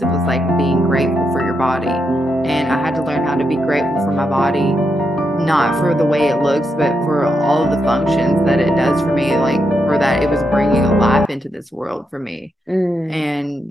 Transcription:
<<
  \new Staff \with { instrumentName = "Grand piano" } { \time 9/8 \key f \major \tempo 4. = 48 << { r1 r8 | r2 <f'' bes'' d''' g'''>2~ <f'' bes'' d''' g'''>8 | r1 r8 | } \\ { f''16 e''16 <f'' a''>16 c16 e''16 <f'' a''>16 e'''16 e''16 <f'' a''>16 c16 e''16 <f'' a''>16 a''16 e''16 <f'' a''>16 c16 e''16 <f'' a''>16 | f''16 d''16 <f'' bes''>16 d16 d''16 <f'' bes''>16 d'''16 d''16 bes''16 d16 d''16 <f'' bes''>16 bes''16 d''16 <f'' bes''>16 d16 d''16 <f'' bes''>16 | e''16 d''16 <e'' bes''>16 g,16 d''16 <e'' bes''>16 d'''16 d''16 <e'' bes''>16 g,16 d''16 <e'' bes''>16 d''16 c''16 <d'' aes''>16 f,16 c''16 <d'' aes''>16 | } >> }
  \new Staff \with { instrumentName = "Grand piano" } { \clef bass \time 9/8 \key f \major f,8 f16 g16 f8 r8 c'8 r8 c'8 f8 r8 | g,8 f16 g16 f8 d'8 bes8 r8 bes8 f8 d'8 | c,8 e16 f16 e8 d'8 bes8 r8 bes,,8 aes16 bes16 aes8 | }
>>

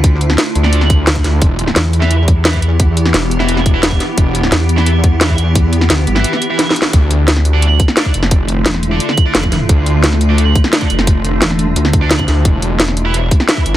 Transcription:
<<
  \new Staff \with { instrumentName = "Distorted electric guitar" } { \time 4/4 \key d \dorian \tempo 4 = 174 r4. r16 <d' a' d''>8 r4. r16 | r4. r16 <e' b' e''>16 r4 <e' b' e''>16 r8. | r4. r16 <e' b' e''>8 r8 <e' b' e''>16 r4 | r4. r16 <e' b' e''>16 r4 <e' b' e''>16 r8. |
r4. r16 <e' b' e''>8 r8 <e' b' e''>16 r4 | r4. r16 <d' a' d''>16 r4 <d' a' d''>16 r8. | r4. r16 <d' a' d''>8 r8 <d' a' d''>16 r4 | r4. r16 <d' a' d''>16 r4 <d' a' d''>16 r8. |
r2 r8. <d' a' d''>16 r4 | r4. r16 <e' b' e''>16 r4 <e' b' e''>16 r8. | }
  \new Staff \with { instrumentName = "Synth drone" } { \time 4/4 \key d \dorian << { <d a f'>1 | <e b g'>1~ | <e b g'>1~ | <e b g'>1~ |
<e b g'>1 | <d a f'>1~ | <d a f'>1~ | <d a f'>1~ |
<d a f'>1 | <e b g'>1 | } \\ { e'1 | e'1~ | e'1~ | e'1~ |
e'1 | e'1~ | e'1 | d'1~ |
d'1 | e'1 | } >> }
  \new Staff \with { instrumentName = "Wobble bass" } { \clef bass \time 4/4 \key d \dorian d,4 r2 d,8 r8 | r4 e,2.~ | e,4 r2. | r4 e,2.~ |
e,4 d,8 g,,8 r2 | r1 | r4 e,,4 r4 f,,4 | r1 |
r4 e,,4 d,4. r8 | r1 | }
  \new Staff \with { instrumentName = "Detuned saw bass" } { \clef bass \time 4/4 \key d \dorian r4. d,4. r8 d,8 | e,,4 r2. | r4 e,,2~ e,,8 r8 | e,,4 r2. |
r1 | d,2~ d,8 r4 f,,8~ | f,,4 r2. | d,2~ d,8 r4 f,,8~ |
f,,4 r2 r8 d,8 | e,,2~ e,,8 r4 g,,8 | }
  \new DrumStaff \with { instrumentName = "Drums" } \drummode { \time 4/4 <hh bd>8 hh16 sn16 <hh sn>8 hh16 sn16 hh16 sn16 <hh bd>8 <hh sn>16 bd16 <hh sn>8 | <hh bd>8 hh16 sn16 <hh sn>8 hh16 sn16 hh8 <hh bd>8 <hh sn>16 bd16 hh8 | <hh bd>8 hh16 sn16 <hh sn>8 hh16 sn16 hh16 sn16 <hh bd>8 <hh sn>16 bd16 <hh sn>8 | <hh bd>8 hh16 sn16 <hh sn>8 hh16 sn16 hh8 <hh bd>8 <hh sn>16 bd16 hh8 |
<hh bd>8 hh16 sn16 <hh sn>8 hh16 sn16 hh16 sn16 hh8 \tuplet 3/2 { <hh sn>16 r16 sn16 hh16 sn16 r16 } | <hh bd>8 hh8 <hh sn>16 sn16 hh8 hh8 <hh bd>16 sn16 <hh sn>16 bd16 hh16 sn16 | <hh bd>8 hh8 <hh sn>16 sn16 hh8 hh16 sn16 <hh bd>8 <hh sn>16 <bd sn>16 <hh sn>8 | <hh bd>8 hh8 <hh sn>16 sn16 hh8 hh8 <hh bd>16 sn16 <hh sn>16 bd16 hh16 sn16 |
<hh bd>8 hh8 <hh sn>16 sn16 hh8 hh16 sn16 <hh bd>8 <hh sn>16 <bd sn>16 <hh sn>8 | <hh bd>8 hh8 <hh sn>16 sn16 hh8 hh8 <hh bd>16 sn16 <hh sn>16 bd16 hh8 | }
>>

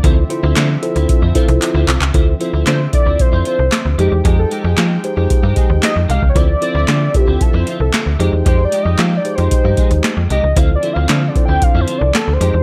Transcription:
<<
  \new Staff \with { instrumentName = "Soft synth lead" } { \time 4/4 \key f \lydian \tempo 4 = 114 r1 | r4 c''8 d''8 c''8 c''4 g'8 | aes'16 a'8 aes'8 r4. r16 ees''8 f''16. cis''32 | d''8 d''4 g'8 a'16 c''8 a'8 r8. |
\tuplet 3/2 { c''8 d''8 ees''8 f''8 d''8 c''8~ } c''4~ c''32 r16. ees''8 | \tuplet 3/2 { f''8 d''8 f''8~ f''8 d''8 g''8 f''8 c''8 d''8 a'8 c''4 } | }
  \new Staff \with { instrumentName = "Tine electric piano" } { \time 4/4 \key f \lydian <e' f' a' c''>16 r16 <e' f' a' c''>8. r16 <e' f' a' c''>8. r16 <e' f' a' c''>4 r8 | <e' f' a' c''>16 r16 <e' f' a' c''>8. r16 <e' f' a' d''>4. r8 <ees' g' aes' c''>8~ | <ees' g' aes' c''>4 r8 <ees' g' aes' c''>16 <ees' g' aes' c''>4. r8. | <e' f' a' c''>16 r16 <e' f' a' c''>8. r16 <e' f' a' b' c''>4. r8 <ees' g' aes' c''>8~ |
<ees' g' aes' c''>4 r8 <ees' g' aes' c''>16 <ees' g' aes'>4. r8. | <e' f' a' c''>16 r16 <e' f' a' c''>8. r16 <e' f' a' c''>4. r8 <ees' g' aes' c''>8 | }
  \new Staff \with { instrumentName = "Clean electric guitar" } { \time 4/4 \key f \lydian <f c' e'>16 r8 <f c' e'>16 <f c' e'>16 r8 <f c' e'>16 r16 <f c' e'>16 <f c' f'>16 r8 <f c' e'>16 <f c' f'>16 r16 | <f c' e'>16 r16 <f c' e'>16 <f c' e'>16 <f c' e'>16 r8 <f c' e'>16 r16 <f c' e'>16 <f c' f'>16 r8. <aes ees' g'>16 r16 | <aes ees' g'>16 r16 <aes ees' g'>16 <aes ees' g'>16 <aes ees' g'>16 r8 <aes ees' g'>16 r16 <aes ees' g'>16 <aes ees' aes'>16 r8. <aes ees' g'>16 r16 | <f c' e'>16 r16 <f c' e'>16 <f c' e'>16 <f c' e'>16 r8 <f c' e'>16 r16 <f c' e'>16 <f c' f'>16 r8. <aes ees' g'>16 r16 |
<aes ees' g'>16 r16 <aes ees' g'>16 <aes ees' g'>16 <aes ees' g'>16 r8 <aes ees' g'>16 r16 <aes ees' g'>16 <aes ees' aes'>16 r8. <aes ees' g'>16 r16 | <f c' e'>16 r16 <f c' e'>16 <f c' e'>16 <f c' e'>16 r8 <f c' e'>16 r16 <f c' e'>16 <f c' f'>16 r8. <aes ees' g'>16 r16 | }
  \new Staff \with { instrumentName = "Analog synth pad" } { \time 4/4 \key f \lydian <d f c' e''>1 | <d f c' e''>2.~ <d f c' e''>8 <f aes ees' g''>8~ | <f aes ees' g''>1 | <d f c' e''>2.~ <d f c' e''>8 <f aes ees' g''>8~ |
<f aes ees' g''>1 | <d f c' d'>2.~ <d f c' d'>8 <f aes ees' g''>8 | }
  \new Staff \with { instrumentName = "FM bass" } { \clef bass \time 4/4 \key f \lydian d,8 r16 d,16 d8 r16 d,16 r16 f,16 r16 c,16 r16 d,16 c,16 cis,16 | d,8 r16 d,16 d8 r16 d,16 r16 f,16 r16 c,16 r16 d,16 f,16 e,16 | f,8 r16 f,16 f8 r16 f,16 r16 g,16 r16 ees,16 r16 f,16 c,16 cis,16 | d,8 r16 d,16 d8 r16 d,16 r16 f,16 r16 c,16 r16 d,16 f,16 e,16 |
f,8 r16 f,16 f8 r16 f,16 r16 g,16 r16 ees,16 r16 f,16 c,16 cis,16 | d,8 r16 d,16 d8 r16 d,16 r16 f,16 r16 c,16 r16 d,16 f,16 e,16 | }
  \new DrumStaff \with { instrumentName = "Drums" } \drummode { \time 4/4 <hh bd>8 hh8 <hc hh sn>8 hh16 hh16 <hh bd>8 <hh bd>16 hh16 <hc hh>8 <hc hh>16 hc16 | <hh bd>8 hh8 <hc hh sn>8 <hh bd>8 <hh bd>8 hh8 <hc hh sn>8 hh8 | <hh bd>8 hh8 <hc hh sn>8 hh8 <hh bd>8 <hh bd>8 <hc hh sn>8 hh16 bd16 | <hh bd>8 hh8 <hc hh sn>8 <hh bd>8 <hh bd>8 hh8 <hc hh sn>8 hh8 |
<hh bd>8 hh8 <hc hh sn>8 hh16 hh16 <hh bd>8 <hh bd>16 hh16 <hc hh sn>8 hh8 | <hh bd>8 hh8 <hc hh sn>8 <hh bd>8 <hh bd>8 hh8 <hc hh sn>8 hh8 | }
>>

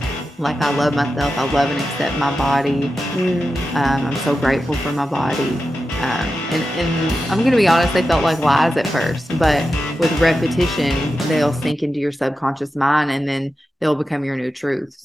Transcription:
<<
  \new Staff \with { instrumentName = "Distorted electric guitar" } { \clef bass \time 4/4 \key c \lydian \tempo 4 = 102 <e, b,>16 r8 <e, b,>16 <d a>16 <e, b,>16 <e, b,>16 <e, b,>16 <a, e a>8 <e, b,>16 <a, e>16 <b, fis b>8 <e, b, e>8 | <e, b,>16 r16 <e, b,>16 <e, b,>16 <g, d>16 r16 <e, b,>16 <e, b,>16 <e, b,>16 <e, b,>16 <e, b,>16 <e, b,>16 <b, fis>16 <e, b,>16 <e, b,>8 | <e, b,>16 r8 <e, b,>16 <d a>16 <e, b,>16 <e, b,>16 <e, b,>16 <a, e a>8 <e, b,>16 <a, e>16 <b, fis b>8 <e, b, e>8 | <e, b,>16 <e, b,>16 <e, b,>16 <e, b,>16 <e, b,>16 <b, fis>16 <e, b,>16 <e, b,>16 r16 <e, b,>16 <e, b,>16 r8 <e, b,>16 r16 <e, b,>16~ |
<e, b,>16 <e, b,>16 <d a>16 r16 <g, d>16 <e, b,>16 <e, b,>16 <e, b,>16 <c g>16 <e, b,>16 <e, b,>16 <e, b,>16 r16 <e, b,>8 <e, b,>16 | }
  \new Staff \with { instrumentName = "Overdriven electric guitar" } { \clef bass \time 4/4 \key c \lydian <e, b,>16 r8 <e, b,>16 <d a>16 <e, b,>16 <e, b,>16 <e, b,>16 <a, e a>8 <e, b,>16 <a, e>16 <b, fis b>8 <e, b, e>8 | <e, b,>16 r16 <e, b,>16 <e, b,>16 <g, d>16 r16 <e, b,>16 <e, b,>16 <e, b,>16 <e, b,>16 <e, b,>16 <e, b,>16 <b, fis>16 <e, b,>16 <e, b,>8 | <e, b,>16 r8 <e, b,>16 <d a>16 <e, b,>16 <e, b,>16 <e, b,>16 <a, e a>8 <e, b,>16 <a, e>16 <b, fis b>8 <e, b, e>8 | r1 |
r1 | }
  \new Staff \with { instrumentName = "Picked electric bass" } { \clef bass \time 4/4 \key c \lydian e,,16 r8 e,,16 d,16 e,,16 e,,16 e,,16 a,,8 e,,16 a,,16 b,,8 e,,8 | e,,16 r16 e,,16 e,,16 g,,16 r16 e,,16 e,,16 e,,16 e,,16 e,,16 e,,16 b,,16 e,,16 e,,8 | e,,16 r8 e,,16 d,16 e,,16 e,,16 e,,16 a,,8 e,,16 a,,16 b,,8 e,,8 | e,,16 e,,16 e,,16 e,,16 e,,16 b,,16 e,,16 e,,16 r16 e,,16 e,,16 r8 e,,16 r16 e,,16~ |
e,,16 e,,16 d,16 r16 g,,16 e,,16 e,,16 e,,16 c,16 e,,16 e,,16 e,,16 r16 e,,8 e,,16 | }
  \new DrumStaff \with { instrumentName = "Drums" } \drummode { \time 4/4 <hho bd>4 <hho sn>4 <hho bd>8 bd8 <hho sn>8 bd8 | <hho bd>4 <hho sn>4 <hho bd>8 bd8 <hho sn>8 bd16 sn16 | <hho bd>4 <hho sn>4 <hho bd>8 bd8 <hho sn>8 bd16 sn16 | <cymc bd>4 <hho sn>16 <bd sn>8 bd16 hho4 <hho sn>8. sn16 |
<hho bd>8 bd8 <hho sn>16 <bd sn>8. <hho bd>8 bd8 <hho sn>8. sn16 | }
>>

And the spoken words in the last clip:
Like i love myself. I love and accept my body. Mm, um, i'm so grateful for my body. Um, and and i'm gonna be honest they felt like lies at first but with repetition they'll sink into your subconscious mind and then they'll become your new truths.